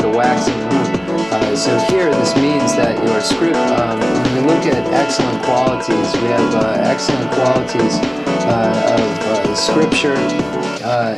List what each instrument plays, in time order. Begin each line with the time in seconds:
Already playing: string section E5
0.00 analog synth bass E2, clean electric guitar F#3 B3 D4 A4, kick, closed hi-hat, shaker
0.13 cross-stick, closed hi-hat, shaker
0.23 analog synth bass E1, tine electric piano E3 F#3 A3 B3 D4, clean electric guitar F#3 B3 D4 A4, cross-stick, open hi-hat, tambourine
0.36 analog synth bass D2, open hi-hat, tambourine, high conga, low conga, shaker
0.47 analog synth bass D2, clean electric guitar B3 D4 A4, kick, snare, closed hi-hat, tambourine, shaker
0.61 closed hi-hat, shaker
0.70 analog synth bass C#3, tine electric piano E3 F#3 A3 C#4 F#4, clean electric guitar F#3 B3 D4 A4, open hi-hat, tambourine
0.83 clean electric guitar B3 D4 A4, closed hi-hat, tambourine, shaker
0.94 analog synth bass F#2, clean electric guitar C#4 E4 A4, kick, closed hi-hat, tambourine, high conga, shaker
1.07 analog synth bass F#2, tine electric piano E3 F#3 A3 C#4 E4, clean electric guitar E4 A4, closed hi-hat, shaker
1.17 clean electric guitar C#4 E4 A4, open hi-hat, tambourine
1.31 snare, closed hi-hat, tambourine, shaker
1.41 tine electric piano E3 F#3 A3 C#4 E4, clean electric guitar C#4 E4 A4, kick, snare, closed hi-hat, shaker
1.55 closed hi-hat, high conga, shaker
1.64 analog synth bass F#1, clean electric guitar C#4 E4 A4, cross-stick, open hi-hat, tambourine
1.78 clean electric guitar E4 A4, closed hi-hat, tambourine, shaker
1.88 analog synth bass A1, clean electric guitar F#3 C#4 E4 B4, kick, closed hi-hat, tambourine, shaker
2.01 clean electric guitar C#4 E4 B4, cross-stick, closed hi-hat, shaker
2.11 analog synth bass A2, tine electric piano E3 F#3 A3 B3 C#4, clean electric guitar F#3 C#4 E4 B4, cross-stick, open hi-hat, tambourine
2.26 analog synth bass F#2, closed hi-hat, tambourine, high conga, low conga, shaker
2.35 analog synth bass F#2, clean electric guitar F#3 C#4 E4 B4, kick, snare, closed hi-hat, tambourine, shaker
2.50 closed hi-hat, shaker
2.59 analog synth bass F#2, tine electric piano D3 F#3 A3 B3 D4, clean electric guitar F#3 C#4 E4 B4, open hi-hat, tambourine
2.72 clean electric guitar C#4 E4 B4, closed hi-hat, tambourine, shaker
2.83 analog synth bass B1, clean electric guitar F#3 C#4 D4 A4, kick, closed hi-hat, tambourine, high conga, shaker
2.96 analog synth bass B1, tine electric piano D3 F#3 A3 B3 C#4, clean electric guitar C#4 D4 A4, closed hi-hat, low conga, shaker
3.06 clean electric guitar F#3 C#4 D4 A4, open hi-hat, tambourine
3.20 closed hi-hat, tambourine, shaker
3.30 tine electric piano D3 F#3 A3 B3 C#4, clean electric guitar F#3 C#4 D4 A4, kick, snare, closed hi-hat, shaker
3.44 closed hi-hat, high conga, shaker
3.53 analog synth bass B2, clean electric guitar F#3 C#4 D4 A4, cross-stick, open hi-hat, tambourine
3.66 clean electric guitar C#4 D4 A4, closed hi-hat, tambourine, shaker
3.77 analog synth bass E2, clean electric guitar F#3 B3 D4 A4, kick, closed hi-hat, shaker
3.91 cross-stick, closed hi-hat, shaker
4.00 analog synth bass E1, tine electric piano E3 F#3 A3 B3 D4, clean electric guitar F#3 B3 D4 A4, cross-stick, open hi-hat, tambourine
4.15 analog synth bass D2, open hi-hat, tambourine, high conga, low conga, shaker
4.24 analog synth bass D2, clean electric guitar F#3 B3 A4, kick, snare, closed hi-hat, tambourine, shaker
4.38 closed hi-hat, shaker
4.48 analog synth bass C#3, tine electric piano E3 F#3 A3 C#4 F#4, clean electric guitar F#3 B3 D4 A4, open hi-hat, tambourine
4.61 clean electric guitar B3 D4 A4, closed hi-hat, tambourine, shaker
4.72 analog synth bass F#2, clean electric guitar C#4 E4 A4, kick, closed hi-hat, tambourine, high conga, shaker
4.85 analog synth bass F#2, tine electric piano E3 F#3 A3 C#4 E4, clean electric guitar E4 A4, closed hi-hat, shaker
4.95 clean electric guitar C#4 E4 A4, open hi-hat, tambourine
5.09 snare, closed hi-hat, tambourine, shaker
5.19 tine electric piano E3 F#3 A3 C#4 E4, clean electric guitar C#4 E4 A4, kick, snare, closed hi-hat, shaker
5.33 closed hi-hat, high conga, shaker
5.42 analog synth bass F#1, clean electric guitar C#4 E4 A4, cross-stick, open hi-hat, tambourine
5.55 clean electric guitar E4 A4, closed hi-hat, tambourine, shaker
5.66 analog synth bass A1, clean electric guitar F#3 C#4 E4 B4, string section E5, kick, closed hi-hat, shaker
5.79 clean electric guitar C#4 E4 B4, cross-stick, closed hi-hat, shaker
5.90 analog synth bass A2, tine electric piano E3 F#3 A3 B3 C#4, clean electric guitar F#3 C#4 E4 B4, cross-stick, open hi-hat, tambourine
6.03 analog synth bass F#2, closed hi-hat, tambourine, high conga, low conga, shaker
6.13 analog synth bass F#2, clean electric guitar F#3 C#4 E4 B4, kick, snare, closed hi-hat, tambourine, shaker
6.27 closed hi-hat, shaker
6.37 analog synth bass F#2, tine electric piano D3 F#3 A3 B3 D4, clean electric guitar F#3 C#4 E4 B4, open hi-hat, tambourine
6.50 clean electric guitar C#4 E4 B4, closed hi-hat, tambourine, shaker
6.61 analog synth bass B1, clean electric guitar F#3 C#4 D4 A4, kick, closed hi-hat, tambourine, high conga, shaker
6.74 analog synth bass B1, tine electric piano D3 F#3 A3 B3 C#4, clean electric guitar C#4 D4 A4, closed hi-hat, low conga, shaker
6.84 clean electric guitar F#3 C#4 D4 A4, open hi-hat, tambourine
6.98 closed hi-hat, tambourine, shaker
7.08 tine electric piano D3 F#3 A3 B3 C#4, clean electric guitar F#3 C#4 D4 A4, kick, snare, closed hi-hat, shaker
7.22 closed hi-hat, high conga, shaker
7.31 analog synth bass B2, clean electric guitar F#3 C#4 D4 A4, cross-stick, open hi-hat, tambourine
7.45 clean electric guitar C#4 D4 A4, closed hi-hat, tambourine, shaker
7.55 analog synth bass E2, clean electric guitar F#3 B3 A4, kick, closed hi-hat, shaker
7.69 cross-stick, closed hi-hat, shaker
7.78 analog synth bass E1, tine electric piano E3 F#3 A3 B3 D4, clean electric guitar F#3 B3 D4 A4, cross-stick, open hi-hat, tambourine
7.93 analog synth bass D2, open hi-hat, tambourine, high conga, low conga, shaker
8.02 analog synth bass D2, clean electric guitar F#3 B3 D4 A4, kick, snare, closed hi-hat, tambourine, shaker
8.16 closed hi-hat, shaker
8.26 analog synth bass C#3, tine electric piano E3 F#3 A3 C#4 F#4, clean electric guitar F#3 B3 D4 A4, open hi-hat, tambourine
8.39 closed hi-hat, tambourine, shaker
8.50 analog synth bass F#2, clean electric guitar C#4 E4 A4, kick, closed hi-hat, tambourine, high conga, shaker
8.63 analog synth bass F#2, tine electric piano E3 F#3 A3 C#4 E4, clean electric guitar E4 A4, closed hi-hat, shaker
8.73 clean electric guitar C#4 E4 A4, open hi-hat, tambourine
8.87 snare, closed hi-hat, tambourine, shaker
8.97 tine electric piano E3 F#3 A3 C#4 E4, clean electric guitar C#4 E4 A4, kick, snare, closed hi-hat, shaker
9.11 closed hi-hat, high conga, shaker
9.20 analog synth bass F#1, clean electric guitar C#4 E4 A4, cross-stick, open hi-hat, tambourine
9.34 clean electric guitar E4 A4, closed hi-hat, tambourine, shaker
9.44 analog synth bass A1, clean electric guitar F#3 C#4 E4 B4, kick, closed hi-hat, tambourine, shaker
9.58 cross-stick, closed hi-hat, shaker
9.68 analog synth bass A2, tine electric piano E3 F#3 A3 B3 C#4, clean electric guitar F#3 C#4 E4 B4, cross-stick, open hi-hat, tambourine
9.81 analog synth bass F#2, closed hi-hat, tambourine, high conga, low conga, shaker
9.91 analog synth bass F#2, clean electric guitar F#3 C#4 E4 B4, kick, snare, closed hi-hat, shaker
10.05 closed hi-hat, shaker
10.15 analog synth bass F#2, tine electric piano D3 F#3 A3 B3 D4, clean electric guitar F#3 C#4 E4 B4, open hi-hat, tambourine
10.28 clean electric guitar C#4 E4 B4, closed hi-hat, tambourine, shaker
10.39 analog synth bass B1, clean electric guitar F#3 C#4 D4 A4, kick, closed hi-hat, tambourine, high conga, shaker
10.52 analog synth bass B1, tine electric piano D3 F#3 A3 B3 C#4, clean electric guitar C#4 D4 A4, closed hi-hat, low conga, shaker
10.62 clean electric guitar F#3 C#4 D4 A4, open hi-hat, tambourine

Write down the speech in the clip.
the waxing moon. Uh, so here this means that your script, um, when we look at excellent qualities, we have uh, excellent qualities uh, of uh, scripture. Uh,